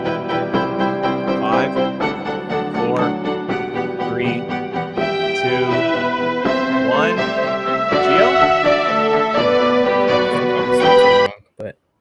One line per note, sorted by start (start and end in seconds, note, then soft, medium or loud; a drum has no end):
0.00 0.50 B2 medium
0.00 1.97 G3 medium
0.00 0.37 B3 medium
0.00 1.96 E4 medium
0.05 0.13 E1 medium
0.05 0.13 E2 medium
0.05 0.14 E4 soft
0.05 0.13 B4 medium
0.05 0.13 G5 soft
0.29 0.38 E1 medium
0.29 0.38 E2 medium
0.29 0.39 E4 soft
0.29 0.38 B4 medium
0.29 0.37 G5 medium
0.54 0.62 C2 medium
0.54 1.97 G2 medium
0.54 1.96 C4 medium
0.54 0.62 E4 medium
0.54 0.63 C5 medium
0.54 0.62 G5 medium
0.54 taiko medium
0.78 0.86 C2 medium
0.78 0.87 C2 medium
0.78 0.87 E4 medium
0.78 0.88 C5 soft
0.78 0.88 G5 medium
1.03 1.11 C2 medium
1.03 1.11 E4 soft
1.03 1.11 C5 soft
1.03 1.11 G5 soft
1.27 1.35 C2 soft
1.27 1.35 C2 medium
1.27 1.35 E4 soft
1.27 1.35 C5 soft
1.27 1.36 G5 soft
1.27 taiko medium
1.51 1.60 C2 medium
1.51 1.60 E4 soft
1.51 1.59 C5 medium
1.51 1.61 G5 soft
1.76 1.84 C2 medium
1.76 1.84 E4 soft
1.76 1.84 C5 soft
1.76 1.86 G5 soft
2.00 2.08 D2 medium
2.00 2.09 D2 medium
2.00 3.45 A2 medium
2.00 3.45 F#3 medium
2.00 3.44 D4 medium
2.00 2.09 D4 medium
2.00 4.69 F#4 medium
2.00 2.09 A4 medium
2.00 2.10 F#5 medium
2.00 taiko medium
2.25 2.33 D2 soft
2.25 2.34 D2 soft
2.25 2.34 D4 soft
2.25 2.33 A4 soft
2.25 2.34 F#5 soft
2.49 2.57 D2 soft
2.49 2.58 D2 medium
2.49 2.59 D4 soft
2.49 2.58 A4 soft
2.49 2.59 F#5 soft
2.73 2.81 D2 soft
2.73 2.82 D2 medium
2.73 2.84 D4 soft
2.73 2.84 A4 soft
2.73 2.83 F#5 soft
2.73 taiko medium
2.99 3.07 D2 soft
2.99 3.09 D4 soft
2.99 3.07 A4 soft
2.99 3.09 F#5 soft
3.24 3.32 D2 soft
3.24 3.33 D4 soft
3.24 3.32 A4 soft
3.24 3.33 F#5 soft
3.48 3.57 E1 soft
3.48 3.57 E2 soft
3.48 4.69 B2 medium
3.48 4.69 G3 medium
3.48 4.69 B3 soft
3.48 3.58 B3 soft
3.48 3.57 G4 soft
3.48 3.59 F#5 soft
3.48 taiko medium
3.74 3.82 E1 soft
3.74 3.83 E2 soft
3.74 3.83 B3 soft
3.74 3.83 G4 soft
3.74 3.84 F#5 soft
3.99 4.07 E1 soft
3.99 4.08 E2 soft
3.99 4.08 B3 soft
3.99 4.07 G4 soft
3.99 4.09 F#5 soft
4.24 4.32 E1 soft
4.24 4.33 E2 soft
4.24 4.33 B3 soft
4.24 4.32 G4 soft
4.24 4.34 F#5 soft
4.24 taiko mid medium
4.48 4.56 E1 soft
4.48 4.58 E2 soft
4.48 4.58 B3 soft
4.48 4.56 G4 soft
4.48 4.58 F#5 soft
4.48 taiko low-mid medium
4.72 4.80 E1 soft
4.72 4.83 E2 soft
4.72 4.83 B3 soft
4.72 4.80 G4 soft
4.72 4.83 F#5 soft
4.72 taiko low medium
4.97 5.05 E1 medium
4.97 5.68 E2 medium
4.97 5.07 E2 soft
4.97 5.68 G4 medium
4.97 5.22 E5 soft
4.97 5.67 G5 medium
4.97 taiko medium
5.22 5.30 E1 soft
5.22 5.32 E2 soft
5.22 5.31 E5 soft
5.46 5.54 E1 soft
5.46 5.55 E2 soft
5.46 5.56 B4 soft
5.46 6.42 B4 medium
5.69 5.78 E1 medium
5.69 5.80 E2 medium
5.69 5.95 E4 medium
5.69 5.94 E5 medium
5.69 5.94 E5 soft
5.69 taiko medium
5.94 6.03 E1 soft
5.94 6.04 E2 soft
5.94 6.44 B3 medium
5.94 6.45 B4 medium
5.94 6.05 E5 soft
6.20 6.28 E1 soft
6.20 6.29 E2 soft
6.20 6.31 B4 soft
6.43 6.52 C2 medium
6.43 6.53 C3 soft
6.43 6.92 C4 medium
6.43 6.93 C5 medium
6.43 7.41 C5 medium
6.43 6.69 E5 medium
6.43 taiko medium
6.69 6.77 C2 soft
6.69 6.77 C3 soft
6.69 6.79 E5 soft
6.92 7.02 C2 soft
6.92 7.01 C3 soft
6.92 7.17 A3 medium
6.92 7.18 A4 medium
6.92 7.03 C5 soft
7.17 7.27 C2 medium
7.17 7.25 C3 soft
7.17 7.67 G3 medium
7.17 7.66 G4 soft
7.17 7.41 E5 medium
7.17 taiko medium
7.43 7.51 C2 soft
7.43 7.51 C3 soft
7.43 7.51 E5 soft
7.43 9.37 E5 medium
7.66 7.75 C2 soft
7.66 7.75 C3 soft
7.66 7.74 C5 soft
7.91 8.00 D2 medium
7.91 7.99 D3 medium
7.91 8.60 F#4 medium
7.91 8.14 D5 medium
7.91 8.61 F#5 medium
7.91 taiko medium
8.15 8.23 D2 soft
8.15 8.24 D3 soft
8.15 8.24 D5 soft
8.39 8.47 D2 soft
8.39 8.48 D3 soft
8.39 8.49 A4 soft
8.63 8.72 D2 medium
8.63 8.71 D3 medium
8.63 8.88 D4 medium
8.63 8.87 D5 medium
8.63 8.89 D5 medium
8.63 taiko medium
8.88 8.96 D2 soft
8.88 8.96 D3 soft
8.88 9.37 A3 medium
8.88 9.37 A4 medium
8.88 8.96 D5 soft
9.12 9.21 D2 soft
9.12 9.21 D3 medium
9.12 9.20 A4 soft
9.36 9.44 B1 medium
9.36 9.45 B2 medium
9.36 9.86 B3 medium
9.36 9.85 B4 medium
9.36 9.60 D5 medium
9.36 9.85 D5 medium
9.36 taiko medium
9.61 9.69 B1 soft
9.61 9.69 B2 soft
9.61 9.69 D5 soft
9.85 9.93 B1 soft
9.85 9.93 B2 medium
9.85 10.11 G3 medium
9.85 10.10 G4 medium
9.85 9.93 B4 soft
9.85 10.34 B4 medium
10.08 10.18 B1 medium
10.08 10.17 B2 medium
10.08 10.35 F#3 medium
10.08 10.34 F#4 medium
10.08 10.32 D5 medium
10.08 taiko low-mid medium
10.33 10.42 B1 soft
10.33 10.41 B2 soft
10.33 10.82 B3 medium
10.33 10.84 F#4 medium
10.33 10.83 B4 medium
10.33 10.41 D5 medium
10.33 taiko mid medium
10.58 10.66 B1 medium
10.58 10.66 B2 medium
10.58 10.66 B4 medium
10.58 taiko low medium
10.82 10.90 E1 medium
10.82 10.91 E2 medium
10.82 11.26 G4 medium
10.82 11.26 B4 loud
10.82 11.05 G5 medium
10.82 11.26 B5 medium
10.82 taiko medium
11.06 11.15 E1 soft
11.06 11.15 E2 soft
11.06 11.14 G5 medium